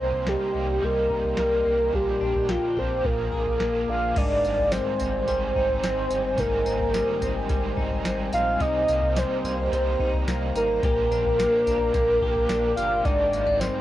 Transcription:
Already playing: overdriven electric guitar C3 G3 A#3 D#4, clean electric guitar C3 G3 D#4, ambient pad A#4 D#5 G5 C6, soft synth lead C5
0.00 sub bass C2, clean electric guitar A#3
0.13 floor tom
0.27 clean electric guitar D#4, soft synth lead G4, snare
0.54 sub bass C2, overdriven electric guitar G3 A#3 D#4, clean electric guitar A#3, floor tom
0.81 sub bass C2, overdriven electric guitar C3 G3 A#3 D#4, clean electric guitar G3, soft synth lead A#4, floor tom
1.10 sub bass C2, clean electric guitar D#4, kick
1.23 floor tom
1.36 sub bass C2, overdriven electric guitar C3 G3 A#3 D#4, clean electric guitar G3, soft synth lead A#4, snare
1.65 sub bass C2, clean electric guitar A#3
1.93 sub bass A#1, overdriven electric guitar A#2 D3 F3 A#3 D4 G4, clean electric guitar A#2, soft synth lead G4, ambient pad F5 D6, kick, floor tom
2.21 sub bass A#1, clean electric guitar D4
2.34 floor tom
2.49 soft synth lead F4, clean electric guitar G4, snare
2.75 sub bass A#1, overdriven electric guitar F3 A#3 D4 G4, clean electric guitar D4, soft synth lead C5, floor tom
3.04 sub bass A#1, clean electric guitar A#2, overdriven electric guitar F3 A#3 D4 G#4, soft synth lead A#4, ambient pad G#5, kick, floor tom
3.32 sub bass A#1, clean electric guitar G#4, kick
3.46 floor tom
3.59 sub bass A#1, overdriven electric guitar F3 A#3 D4 G#4, clean electric guitar A#3, snare
3.88 sub bass A#1, clean electric guitar D4, soft synth lead F5
4.14 sub bass G#1, overdriven electric guitar G#2 D#3 G3 C4, clean electric guitar G#2 D#4, ambient pad C5 G5 G#5, soft synth lead D5, kick, floor tom, crash, tambourine
4.19 overdriven electric guitar D#4
4.44 sub bass G#1, clean electric guitar C4, tambourine
4.57 floor tom
4.71 clean electric guitar G3, soft synth lead C5, snare, tambourine
4.99 sub bass G#1, clean electric guitar C4, floor tom, tambourine
5.26 sub bass G#1, overdriven electric guitar G#2 D#3 G3 C4 D#4, clean electric guitar G3, soft synth lead C5, floor tom, tambourine
5.54 sub bass G#1, overdriven electric guitar G3 C4 D#4, clean electric guitar D#4, kick
5.69 floor tom
5.83 sub bass G#1, clean electric guitar C4, snare, tambourine
6.10 sub bass G1, clean electric guitar D#4, tambourine
6.36 sub bass G#1, overdriven electric guitar G#2 D#3 G3 C4 D#4, clean electric guitar G#2 D#4, soft synth lead A#4, kick, floor tom, tambourine
6.66 sub bass G#1, clean electric guitar C4, tambourine
6.79 floor tom
6.92 overdriven electric guitar D#3 G3 C4 D#4, clean electric guitar G3, snare, tambourine
7.21 sub bass G#1, clean electric guitar C4, floor tom, tambourine
7.48 sub bass G#1, overdriven electric guitar G#2 D#3 G3 C4 D#4, clean electric guitar G3, kick, floor tom, tambourine
7.75 sub bass G#1, overdriven electric guitar G3 C4 D#4, clean electric guitar D#4, kick
7.91 floor tom
8.05 sub bass G#1, clean electric guitar C4, snare, tambourine
8.32 sub bass A#1, clean electric guitar D#4, soft synth lead F5, tambourine
8.58 sub bass C2, overdriven electric guitar C3 G3 A#3 D#4, clean electric guitar C3 D#4, soft synth lead D#5, ambient pad G5 A#5, kick, floor tom, tambourine
8.88 sub bass C2, clean electric guitar A#3, tambourine
9.02 floor tom
9.15 overdriven electric guitar C3 G3 A#3 D#4, clean electric guitar G3, soft synth lead C5, snare, tambourine
9.43 sub bass C2, clean electric guitar A#3, floor tom, tambourine
9.70 sub bass C2, overdriven electric guitar C3 G3 A#3, clean electric guitar G3, floor tom, tambourine
9.74 overdriven electric guitar D#4, soft synth lead C5
9.99 sub bass C2, clean electric guitar D#4, kick
10.14 floor tom
10.27 sub bass C2, clean electric guitar A#3, snare, tambourine
10.54 sub bass G#1, clean electric guitar D#4, soft synth lead A#4, tambourine
10.82 sub bass A#1, overdriven electric guitar A#2 D3 F3 A#3 D4 G4, clean electric guitar A#2 G4, ambient pad A#4 F5 D6, soft synth lead A#4, kick, floor tom, tambourine
11.10 sub bass A#1, clean electric guitar D4, tambourine
11.25 floor tom
11.38 overdriven electric guitar F3 A#3 D4 G4, clean electric guitar A#3, snare, tambourine
11.66 sub bass A#1, clean electric guitar D4, floor tom, tambourine
11.93 sub bass A#1, overdriven electric guitar A#2 D3 F3 A#3 D4 G4, clean electric guitar A#3, kick, floor tom, tambourine
12.21 sub bass A#1, overdriven electric guitar F3 A#3 D4 G4, clean electric guitar G4, kick
12.35 floor tom
12.49 sub bass A#1, clean electric guitar D4, snare, tambourine
12.76 sub bass G1, clean electric guitar G4, soft synth lead F5, tambourine
13.03 sub bass G#1, overdriven electric guitar G#2 D#3 G3 C4, clean electric guitar G#2 D#4, ambient pad C5 G#5, soft synth lead D5, kick, floor tom, tambourine
13.08 overdriven electric guitar D#4
13.32 sub bass G#1, clean electric guitar A#3, tambourine
13.46 clean electric guitar C4, floor tom
13.60 clean electric guitar G3, soft synth lead C5, snare, tambourine

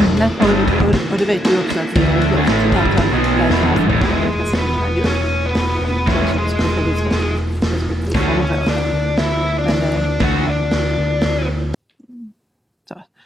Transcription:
0.04 picked electric bass E1, overdriven electric guitar E2 B2
0.17 ride
0.41 picked electric bass G1, overdriven electric guitar G2 D3 G3, snare, ride
0.67 picked electric bass E1, overdriven electric guitar E2 B2, kick, ride
0.80 picked electric bass E1, overdriven electric guitar E2 B2, kick
0.93 muted picked electric bass stroke, muted overdriven electric guitar stroke, kick, snare, ride
1.18 ride
1.45 snare, ride
1.70 muted overdriven electric guitar stroke, muted picked electric bass stroke, ride
1.95 picked electric bass D2, overdriven electric guitar D3 A3 D4, kick, snare, ride
2.21 ride
2.34 picked electric bass D2, overdriven electric guitar D3 A3
2.47 picked electric bass A1, overdriven electric guitar A2 E3 A3, snare, ride
2.72 picked electric bass G1, overdriven electric guitar G2 D3 G3, kick, ride
2.85 kick
2.97 kick, snare, ride
3.12 picked electric bass B1, overdriven electric guitar B2 F#3 B3
3.24 ride
3.49 picked electric bass E1, overdriven electric guitar E2 B2 E3, snare
3.63 high tom
3.75 picked electric bass G1, overdriven electric guitar G2 D3, mid tom
3.88 picked electric bass A1, overdriven electric guitar A2 E3, floor tom
4.01 picked electric bass E1, overdriven electric guitar E3 G#3 B3 E4, lead electric guitar G#3, kick, snare, open hi-hat
4.26 picked electric bass E1
4.52 picked electric bass E1, lead electric guitar B3, snare, open hi-hat
4.78 picked electric bass E1
5.03 picked electric bass E1, lead electric guitar C#4, snare, open hi-hat
5.46 lead electric guitar B3
5.55 picked electric bass E1, snare, open hi-hat
5.80 picked electric bass E1
5.85 lead electric guitar B3
6.07 picked electric bass E1, overdriven electric guitar E3 G#3 B3 E4, kick, snare, open hi-hat
6.12 lead electric guitar C#4
6.33 picked electric bass E1, lead electric guitar G#3
6.58 picked electric bass E1, snare, open hi-hat
6.85 picked electric bass E1
7.10 picked electric bass E1, snare, open hi-hat
7.62 picked electric bass E1, snare, open hi-hat
7.89 picked electric bass E1
8.14 picked electric bass D2, overdriven electric guitar D3 A3 D4 F#4, lead electric guitar C#4, kick, snare, open hi-hat
8.41 picked electric bass D2, lead electric guitar C#4
8.66 picked electric bass D2, lead electric guitar D4, snare, open hi-hat
8.92 picked electric bass D2
9.17 picked electric bass D2, lead electric guitar E4, snare, open hi-hat
9.58 lead electric guitar D4
9.68 picked electric bass D2, snare, open hi-hat
9.95 picked electric bass D2, lead electric guitar D4
10.20 picked electric bass D2, overdriven electric guitar D3 A3 D4, lead electric guitar F#4, kick, snare, open hi-hat
10.24 overdriven electric guitar F#4
10.47 picked electric bass D2, lead electric guitar D4
10.71 picked electric bass D2, snare, open hi-hat
10.98 picked electric bass D2
11.21 picked electric bass D2, snare, open hi-hat

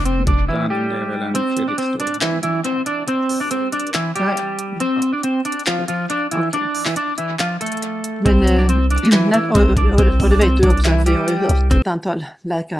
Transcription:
Already playing: 808-style bass F1
0.05 clean electric guitar C4 C5, closed hi-hat
0.27 808-style bass F1, clean electric guitar D4 D5, kick, closed hi-hat
0.48 clean electric guitar E3 E4
0.70 clean electric guitar G3 G4
1.35 clean electric guitar C4 C5, closed hi-hat
1.57 closed hi-hat
1.68 clean electric guitar D4 D5
1.78 clean electric guitar C4 C5, closed hi-hat
2.00 clean electric guitar D4 D5, closed hi-hat
2.07 closed hi-hat
2.14 closed hi-hat
2.21 clean electric guitar E3 E4, clap, closed hi-hat
2.43 clean electric guitar E3 E4, closed hi-hat
2.65 clean electric guitar C4 C5, closed hi-hat
2.86 clean electric guitar D4 D5, closed hi-hat
3.08 clean electric guitar C4 C5, closed hi-hat
3.29 open hi-hat
3.40 clean electric guitar D4 D5
3.51 clean electric guitar C4 C5, closed hi-hat
3.72 clean electric guitar D4 D5, closed hi-hat
3.80 closed hi-hat
3.87 closed hi-hat
3.94 clean electric guitar E3 E4, clap, closed hi-hat
4.15 clean electric guitar G3 G4, closed hi-hat
4.37 closed hi-hat
4.59 closed hi-hat
4.80 clean electric guitar C4 C5, closed hi-hat
5.02 closed hi-hat
5.13 clean electric guitar D4 D5
5.23 clean electric guitar C4 C5, closed hi-hat
5.45 clean electric guitar D4 D5, closed hi-hat
5.52 closed hi-hat
5.59 closed hi-hat
5.67 clean electric guitar F3 F4, clap, closed hi-hat
5.88 clean electric guitar F3 F4, closed hi-hat
6.10 clean electric guitar D4 D5, closed hi-hat
6.31 clean electric guitar E3 E4, closed hi-hat
6.53 clean electric guitar D4 D5, closed hi-hat
6.75 open hi-hat
6.85 clean electric guitar E3 E4, clap
6.96 clean electric guitar D4 D5, closed hi-hat
7.18 clean electric guitar E3 E4, closed hi-hat
7.39 clean electric guitar F3 F4, clap, closed hi-hat
7.61 clean electric guitar A3 A4, closed hi-hat
7.66 closed hi-hat
7.72 closed hi-hat
7.77 closed hi-hat
7.82 closed hi-hat
8.04 closed hi-hat
8.26 808-style bass C2, clean electric guitar C4 C5, kick, closed hi-hat
8.47 closed hi-hat
8.58 clean electric guitar D4 D5
8.69 clean electric guitar C4 C5, closed hi-hat
8.90 clean electric guitar D4 D5, closed hi-hat
8.98 closed hi-hat
9.05 closed hi-hat
9.12 clean electric guitar E3 E4, clap, closed hi-hat
9.34 clean electric guitar E3 E4, closed hi-hat
9.55 808-style bass C2, clean electric guitar C4 C5, kick, closed hi-hat
9.77 808-style bass C2, clean electric guitar D4 D5, kick, closed hi-hat
9.98 808-style bass C2, clean electric guitar C4 C5, kick, closed hi-hat
10.20 808-style bass C2, kick, open hi-hat
10.31 clean electric guitar D4 D5
10.41 clean electric guitar C4 C5, closed hi-hat
10.63 808-style bass C2, clean electric guitar D4 D5, kick, closed hi-hat
10.70 closed hi-hat
10.77 closed hi-hat
10.85 clean electric guitar E3 E4, clap, closed hi-hat
11.06 clean electric guitar G3 G4, closed hi-hat
11.28 closed hi-hat
11.49 808-style bass C2, closed hi-hat
11.71 808-style bass F1, clean electric guitar C4 C5, kick, closed hi-hat

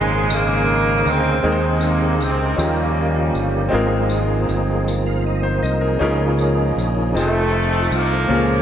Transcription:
Already playing: fingered electric bass G#1, grand piano A#2 C#3 C4 D#4 G#4 A#4, tonewheel organ C#3 A#3 D#4 G#4 C5, horn section G#3
0.30 horn section C#3 A#3 D#4, tambourine
1.06 fingered electric bass D2, horn section C4, tambourine
1.43 fingered electric bass D#2, grand piano D#3 G#3 C4 D#4 G#4 A#4, tonewheel organ C4 D#4 G#4
1.47 horn section C3 D#3 G#3
1.52 grand piano C5
1.81 tambourine
1.85 horn section A#3
2.20 fingered electric bass C#2, horn section C4, tambourine
2.56 fingered electric bass D#2, grand piano D#3 C#4 D#4 F4 G4 G#4, tonewheel organ F3 A#3 C#4 D#4 G4, tambourine
2.61 horn section C#3 G3 A#3
2.65 grand piano A#4
3.34 fingered electric bass G1, tambourine
3.69 grand piano G#3 C4 D#4 F4
3.73 fingered electric bass G#1, tonewheel organ F3 A#3 B3 D#4 G#4, grand piano G#4 A#4
3.80 tonewheel organ C4
4.10 tambourine
4.49 fingered electric bass G1, tambourine
4.88 tambourine
5.06 tonewheel organ F5
5.26 tonewheel organ D#5
5.43 grand piano C5, tonewheel organ C5
5.63 fingered electric bass C2, tonewheel organ A#4, grand piano D#5, tambourine
5.81 tonewheel organ G#4, grand piano A#4
5.99 fingered electric bass C#2, grand piano C#3 C#4 D#4 F4 G#4 A#4, tonewheel organ E3 A#3 C#4 D#4 G#4
6.09 tonewheel organ F3
6.39 tambourine
6.77 fingered electric bass A#1, tambourine
7.14 fingered electric bass F1, horn section C3 D#3 A3, tonewheel organ F3 C4 D#4 A4, grand piano C4 D#4 F4 G#4 C5, tambourine
7.24 grand piano A4
7.91 fingered electric bass C2, horn section F3 A#3, tambourine
8.27 fingered electric bass C#2, grand piano A#2 A#3 C#4 F4
8.32 tonewheel organ F3 G#3 A#3 C#4 G#4, grand piano G#4 A#4

